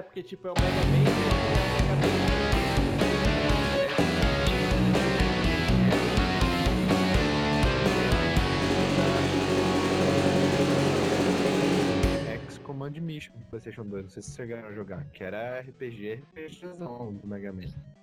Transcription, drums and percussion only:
0.59 kick, open hi-hat
0.83 kick
1.07 snare, open hi-hat
1.31 kick
1.55 kick, open hi-hat
1.79 kick
2.04 snare, open hi-hat
2.28 kick
2.52 kick, open hi-hat
2.65 snare
2.77 kick
3.01 snare, open hi-hat
3.25 kick
3.49 kick, open hi-hat
3.62 snare
3.98 snare, open hi-hat
4.22 kick
4.47 kick, open hi-hat
4.59 snare
4.71 kick
4.95 snare, open hi-hat
5.20 kick
5.44 kick, open hi-hat
5.69 kick
5.92 snare, open hi-hat
6.17 kick
6.41 kick, open hi-hat
6.66 kick
6.91 snare, open hi-hat
7.14 kick, crash
7.51 snare
7.63 kick
7.86 snare, open hi-hat
8.12 kick
8.37 kick, crash
8.61 snare
8.69 snare
8.78 snare
8.88 snare
8.96 snare
9.05 snare
9.15 snare
9.23 snare
9.32 snare
9.40 snare
9.48 snare
9.56 snare
9.65 snare
9.74 snare
9.83 snare
9.91 snare
10.00 snare
10.08 snare
10.16 snare
10.25 snare
10.34 snare
10.42 snare
10.51 snare
10.59 snare
10.68 snare
10.77 snare
10.85 snare
10.95 snare
11.02 snare
11.11 snare
11.19 snare
11.28 snare
11.36 snare
11.45 snare
11.53 snare
11.62 snare
11.71 snare
11.79 snare
12.03 kick, crash

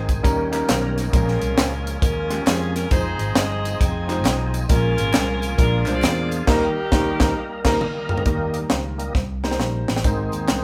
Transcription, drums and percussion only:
0.09 kick, closed hi-hat, tambourine
0.24 kick, closed hi-hat, tambourine
0.53 clap, closed hi-hat, tambourine
0.69 snare, clap, closed hi-hat, tambourine
0.98 snare, closed hi-hat, tambourine
1.13 kick, closed hi-hat, tambourine
1.28 snare
1.42 closed hi-hat, tambourine
1.58 snare, clap, closed hi-hat, tambourine
1.87 closed hi-hat, tambourine
2.02 kick, closed hi-hat, tambourine
2.31 clap, closed hi-hat, tambourine
2.47 snare, clap, closed hi-hat, tambourine
2.76 snare, closed hi-hat, tambourine
2.91 kick, closed hi-hat, tambourine
3.19 closed hi-hat, tambourine
3.35 snare, clap, closed hi-hat, tambourine
3.65 closed hi-hat, tambourine
3.81 kick, closed hi-hat, tambourine
4.10 clap, closed hi-hat, tambourine
4.25 snare, clap, closed hi-hat, tambourine
4.54 closed hi-hat, tambourine
4.69 kick, closed hi-hat, tambourine
4.98 closed hi-hat, tambourine
5.14 snare, clap, closed hi-hat, tambourine
5.42 closed hi-hat, tambourine
5.58 kick, closed hi-hat, tambourine
5.86 clap, closed hi-hat, tambourine
6.02 snare, clap, closed hi-hat, tambourine
6.31 closed hi-hat, tambourine
6.47 kick, snare, crash
6.92 kick, snare
7.20 kick, snare
7.65 kick, snare, crash
7.81 mid tom
8.09 floor tom
8.18 floor tom
8.26 kick, closed hi-hat
8.54 closed hi-hat
8.70 snare, closed hi-hat
8.99 closed hi-hat
9.15 kick, snare
9.44 snare
9.51 snare
9.60 snare
9.88 snare
9.96 snare
10.04 kick, closed hi-hat, tambourine
10.32 closed hi-hat, tambourine
10.48 snare, clap, closed hi-hat, tambourine

